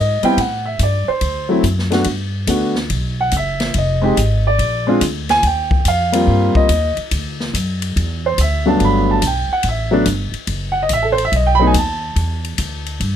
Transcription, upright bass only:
0, 0, Header, 1, 3, 480
1, 0, Start_track
1, 0, Tempo, 421053
1, 424, Time_signature, 4, 2, 24, 8
1, 14996, End_track
2, 0, Start_track
2, 0, Title_t, "Upright bass"
2, 0, Program_c, 0, 32
2, 0, Note_on_c, 0, 44, 89
2, 239, Note_off_c, 0, 44, 0
2, 423, Note_on_c, 0, 45, 75
2, 890, Note_off_c, 0, 45, 0
2, 902, Note_on_c, 0, 43, 80
2, 1200, Note_off_c, 0, 43, 0
2, 1382, Note_on_c, 0, 38, 78
2, 1851, Note_off_c, 0, 38, 0
2, 1858, Note_on_c, 0, 42, 86
2, 2329, Note_off_c, 0, 42, 0
2, 2339, Note_on_c, 0, 43, 82
2, 2810, Note_off_c, 0, 43, 0
2, 2817, Note_on_c, 0, 38, 76
2, 3289, Note_off_c, 0, 38, 0
2, 3308, Note_on_c, 0, 35, 82
2, 3775, Note_off_c, 0, 35, 0
2, 3789, Note_on_c, 0, 30, 77
2, 4255, Note_off_c, 0, 30, 0
2, 4270, Note_on_c, 0, 29, 84
2, 4736, Note_off_c, 0, 29, 0
2, 4749, Note_on_c, 0, 32, 86
2, 5215, Note_off_c, 0, 32, 0
2, 5226, Note_on_c, 0, 34, 82
2, 5694, Note_off_c, 0, 34, 0
2, 5716, Note_on_c, 0, 38, 87
2, 6179, Note_off_c, 0, 38, 0
2, 6190, Note_on_c, 0, 39, 85
2, 6656, Note_off_c, 0, 39, 0
2, 6667, Note_on_c, 0, 41, 83
2, 7134, Note_off_c, 0, 41, 0
2, 7151, Note_on_c, 0, 43, 86
2, 7445, Note_off_c, 0, 43, 0
2, 7625, Note_on_c, 0, 39, 100
2, 7922, Note_off_c, 0, 39, 0
2, 8109, Note_on_c, 0, 38, 80
2, 8574, Note_off_c, 0, 38, 0
2, 8590, Note_on_c, 0, 42, 87
2, 9054, Note_off_c, 0, 42, 0
2, 9077, Note_on_c, 0, 40, 97
2, 9538, Note_off_c, 0, 40, 0
2, 9552, Note_on_c, 0, 38, 83
2, 10015, Note_off_c, 0, 38, 0
2, 10037, Note_on_c, 0, 31, 87
2, 10497, Note_off_c, 0, 31, 0
2, 10506, Note_on_c, 0, 35, 74
2, 10801, Note_off_c, 0, 35, 0
2, 10988, Note_on_c, 0, 33, 86
2, 11452, Note_off_c, 0, 33, 0
2, 11467, Note_on_c, 0, 31, 92
2, 11757, Note_off_c, 0, 31, 0
2, 11938, Note_on_c, 0, 30, 81
2, 12406, Note_off_c, 0, 30, 0
2, 12419, Note_on_c, 0, 33, 73
2, 12886, Note_off_c, 0, 33, 0
2, 12906, Note_on_c, 0, 35, 86
2, 13369, Note_off_c, 0, 35, 0
2, 13382, Note_on_c, 0, 39, 93
2, 13847, Note_off_c, 0, 39, 0
2, 13859, Note_on_c, 0, 40, 84
2, 14326, Note_off_c, 0, 40, 0
2, 14346, Note_on_c, 0, 38, 78
2, 14809, Note_off_c, 0, 38, 0
2, 14821, Note_on_c, 0, 43, 93
2, 14996, Note_off_c, 0, 43, 0
2, 14996, End_track
3, 0, Start_track
3, 0, Title_t, "Muted upright bass strokes"
3, 260, Note_on_c, 9, 29, 45
3, 374, Note_off_c, 9, 29, 0
3, 1237, Note_on_c, 9, 29, 34
3, 1351, Note_off_c, 9, 29, 0
3, 7467, Note_on_c, 9, 29, 44
3, 7581, Note_off_c, 9, 29, 0
3, 7947, Note_on_c, 9, 29, 43
3, 8061, Note_off_c, 9, 29, 0
3, 10817, Note_on_c, 9, 29, 36
3, 10931, Note_off_c, 9, 29, 0
3, 11764, Note_on_c, 9, 29, 44
3, 11878, Note_off_c, 9, 29, 0
3, 14996, End_track
0, 0, End_of_file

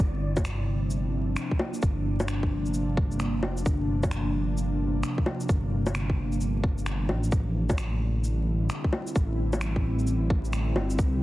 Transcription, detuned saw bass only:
0, 0, Header, 1, 2, 480
1, 0, Start_track
1, 0, Tempo, 458015
1, 1914, Time_signature, 4, 2, 24, 8
1, 11760, End_track
2, 0, Start_track
2, 0, Title_t, "Detuned saw bass"
2, 0, Program_c, 0, 39
2, 0, Note_on_c, 0, 31, 97
2, 1423, Note_off_c, 0, 31, 0
2, 1914, Note_on_c, 0, 31, 95
2, 3598, Note_on_c, 0, 29, 99
2, 3614, Note_off_c, 0, 31, 0
2, 3822, Note_off_c, 0, 29, 0
2, 3838, Note_on_c, 0, 31, 98
2, 5264, Note_off_c, 0, 31, 0
2, 5758, Note_on_c, 0, 31, 94
2, 7436, Note_on_c, 0, 33, 95
2, 7451, Note_off_c, 0, 31, 0
2, 7661, Note_off_c, 0, 33, 0
2, 7675, Note_on_c, 0, 33, 97
2, 9103, Note_off_c, 0, 33, 0
2, 9598, Note_on_c, 0, 33, 94
2, 11278, Note_on_c, 0, 31, 101
2, 11294, Note_off_c, 0, 33, 0
2, 11502, Note_off_c, 0, 31, 0
2, 11516, Note_on_c, 0, 36, 94
2, 11760, Note_off_c, 0, 36, 0
2, 11760, End_track
0, 0, End_of_file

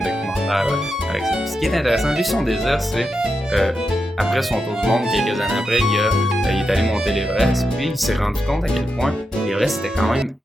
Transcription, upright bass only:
0, 0, Header, 1, 3, 480
1, 0, Start_track
1, 0, Tempo, 319829
1, 59, Time_signature, 4, 2, 24, 8
1, 15341, End_track
2, 0, Start_track
2, 0, Title_t, "Upright bass"
2, 0, Program_c, 0, 32
2, 30, Note_on_c, 0, 45, 81
2, 510, Note_off_c, 0, 45, 0
2, 519, Note_on_c, 0, 43, 89
2, 990, Note_off_c, 0, 43, 0
2, 999, Note_on_c, 0, 42, 91
2, 1270, Note_off_c, 0, 42, 0
2, 1484, Note_on_c, 0, 40, 93
2, 1957, Note_off_c, 0, 40, 0
2, 1966, Note_on_c, 0, 38, 87
2, 2433, Note_off_c, 0, 38, 0
2, 2442, Note_on_c, 0, 37, 90
2, 2916, Note_off_c, 0, 37, 0
2, 2934, Note_on_c, 0, 33, 89
2, 3202, Note_off_c, 0, 33, 0
2, 3402, Note_on_c, 0, 32, 104
2, 3877, Note_off_c, 0, 32, 0
2, 3894, Note_on_c, 0, 31, 83
2, 4363, Note_off_c, 0, 31, 0
2, 4382, Note_on_c, 0, 34, 92
2, 4847, Note_off_c, 0, 34, 0
2, 4868, Note_on_c, 0, 36, 92
2, 5330, Note_off_c, 0, 36, 0
2, 5343, Note_on_c, 0, 40, 95
2, 5808, Note_off_c, 0, 40, 0
2, 5820, Note_on_c, 0, 41, 83
2, 6279, Note_off_c, 0, 41, 0
2, 6288, Note_on_c, 0, 43, 92
2, 6751, Note_off_c, 0, 43, 0
2, 6760, Note_on_c, 0, 45, 93
2, 7235, Note_off_c, 0, 45, 0
2, 7246, Note_on_c, 0, 47, 99
2, 7718, Note_off_c, 0, 47, 0
2, 7727, Note_on_c, 0, 49, 90
2, 8199, Note_off_c, 0, 49, 0
2, 8212, Note_on_c, 0, 46, 98
2, 8676, Note_off_c, 0, 46, 0
2, 8685, Note_on_c, 0, 44, 86
2, 9157, Note_off_c, 0, 44, 0
2, 9166, Note_on_c, 0, 43, 101
2, 9634, Note_off_c, 0, 43, 0
2, 9643, Note_on_c, 0, 36, 91
2, 10112, Note_off_c, 0, 36, 0
2, 10121, Note_on_c, 0, 40, 103
2, 10587, Note_off_c, 0, 40, 0
2, 10596, Note_on_c, 0, 36, 85
2, 11071, Note_off_c, 0, 36, 0
2, 11093, Note_on_c, 0, 35, 111
2, 11560, Note_off_c, 0, 35, 0
2, 11567, Note_on_c, 0, 28, 83
2, 12026, Note_off_c, 0, 28, 0
2, 12035, Note_on_c, 0, 30, 97
2, 12511, Note_off_c, 0, 30, 0
2, 12517, Note_on_c, 0, 32, 98
2, 12991, Note_off_c, 0, 32, 0
2, 13012, Note_on_c, 0, 35, 102
2, 13479, Note_off_c, 0, 35, 0
2, 13504, Note_on_c, 0, 40, 72
2, 13765, Note_off_c, 0, 40, 0
2, 13982, Note_on_c, 0, 44, 85
2, 14444, Note_off_c, 0, 44, 0
2, 14461, Note_on_c, 0, 42, 88
2, 14920, Note_off_c, 0, 42, 0
2, 14929, Note_on_c, 0, 40, 93
2, 15341, Note_off_c, 0, 40, 0
2, 15341, End_track
3, 0, Start_track
3, 0, Title_t, "Muted upright bass strokes"
3, 1279, Note_on_c, 9, 29, 46
3, 1429, Note_off_c, 9, 29, 0
3, 3219, Note_on_c, 9, 29, 41
3, 3369, Note_off_c, 9, 29, 0
3, 13800, Note_on_c, 9, 29, 39
3, 13950, Note_off_c, 9, 29, 0
3, 15341, End_track
0, 0, End_of_file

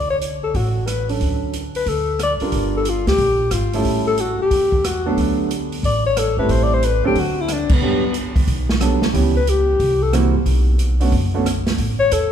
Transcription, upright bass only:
0, 0, Header, 1, 3, 480
1, 0, Start_track
1, 0, Key_signature, 2, "major"
1, 0, Tempo, 330579
1, 1745, Time_signature, 4, 2, 24, 8
1, 17887, End_track
2, 0, Start_track
2, 0, Title_t, "Upright bass"
2, 0, Program_c, 0, 32
2, 0, Note_on_c, 0, 38, 77
2, 737, Note_off_c, 0, 38, 0
2, 793, Note_on_c, 0, 33, 87
2, 1702, Note_off_c, 0, 33, 0
2, 1756, Note_on_c, 0, 38, 72
2, 2664, Note_off_c, 0, 38, 0
2, 2702, Note_on_c, 0, 38, 74
2, 3439, Note_off_c, 0, 38, 0
2, 3666, Note_on_c, 0, 31, 81
2, 4401, Note_off_c, 0, 31, 0
2, 4448, Note_on_c, 0, 38, 70
2, 4611, Note_off_c, 0, 38, 0
2, 4625, Note_on_c, 0, 34, 89
2, 5072, Note_off_c, 0, 34, 0
2, 5096, Note_on_c, 0, 32, 71
2, 5547, Note_off_c, 0, 32, 0
2, 5582, Note_on_c, 0, 33, 77
2, 6318, Note_off_c, 0, 33, 0
2, 6545, Note_on_c, 0, 40, 88
2, 7456, Note_off_c, 0, 40, 0
2, 7517, Note_on_c, 0, 38, 81
2, 8423, Note_off_c, 0, 38, 0
2, 8464, Note_on_c, 0, 33, 82
2, 9198, Note_off_c, 0, 33, 0
2, 9250, Note_on_c, 0, 31, 68
2, 9410, Note_off_c, 0, 31, 0
2, 9426, Note_on_c, 0, 33, 79
2, 10160, Note_off_c, 0, 33, 0
2, 10219, Note_on_c, 0, 39, 67
2, 10376, Note_off_c, 0, 39, 0
2, 10396, Note_on_c, 0, 38, 86
2, 11125, Note_off_c, 0, 38, 0
2, 11176, Note_on_c, 0, 38, 68
2, 11334, Note_off_c, 0, 38, 0
2, 11365, Note_on_c, 0, 31, 74
2, 12268, Note_off_c, 0, 31, 0
2, 12305, Note_on_c, 0, 35, 87
2, 13040, Note_off_c, 0, 35, 0
2, 13270, Note_on_c, 0, 37, 74
2, 14181, Note_off_c, 0, 37, 0
2, 14225, Note_on_c, 0, 36, 85
2, 14960, Note_off_c, 0, 36, 0
2, 15019, Note_on_c, 0, 42, 76
2, 15176, Note_off_c, 0, 42, 0
2, 15187, Note_on_c, 0, 35, 82
2, 16098, Note_off_c, 0, 35, 0
2, 16147, Note_on_c, 0, 30, 92
2, 17056, Note_off_c, 0, 30, 0
2, 17102, Note_on_c, 0, 33, 78
2, 17548, Note_off_c, 0, 33, 0
2, 17592, Note_on_c, 0, 40, 75
2, 17887, Note_off_c, 0, 40, 0
2, 17887, End_track
3, 0, Start_track
3, 0, Title_t, "Muted upright bass strokes"
3, 3500, Note_on_c, 9, 29, 32
3, 3646, Note_off_c, 9, 29, 0
3, 6374, Note_on_c, 9, 29, 39
3, 6520, Note_off_c, 9, 29, 0
3, 13097, Note_on_c, 9, 29, 42
3, 13242, Note_off_c, 9, 29, 0
3, 17887, End_track
0, 0, End_of_file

